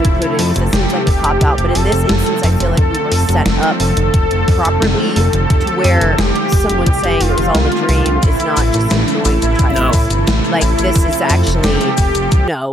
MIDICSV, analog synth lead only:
0, 0, Header, 1, 2, 480
1, 0, Start_track
1, 0, Key_signature, -1, "minor"
1, 0, Tempo, 681818
1, 33, Time_signature, 4, 2, 24, 8
1, 8785, End_track
2, 0, Start_track
2, 0, Title_t, "Analog synth lead"
2, 0, Program_c, 0, 81
2, 0, Note_on_c, 0, 64, 109
2, 417, Note_off_c, 0, 64, 0
2, 513, Note_on_c, 0, 67, 106
2, 1234, Note_on_c, 0, 69, 101
2, 1245, Note_off_c, 0, 67, 0
2, 1858, Note_off_c, 0, 69, 0
2, 1953, Note_on_c, 0, 69, 102
2, 2577, Note_off_c, 0, 69, 0
2, 2674, Note_on_c, 0, 69, 112
2, 3537, Note_off_c, 0, 69, 0
2, 3633, Note_on_c, 0, 69, 107
2, 4353, Note_on_c, 0, 67, 112
2, 4363, Note_off_c, 0, 69, 0
2, 5072, Note_on_c, 0, 65, 105
2, 5083, Note_off_c, 0, 67, 0
2, 5793, Note_on_c, 0, 64, 102
2, 5804, Note_off_c, 0, 65, 0
2, 6417, Note_off_c, 0, 64, 0
2, 6513, Note_on_c, 0, 64, 110
2, 7377, Note_off_c, 0, 64, 0
2, 7473, Note_on_c, 0, 64, 109
2, 8097, Note_off_c, 0, 64, 0
2, 8193, Note_on_c, 0, 67, 105
2, 8785, Note_off_c, 0, 67, 0
2, 8785, End_track
0, 0, End_of_file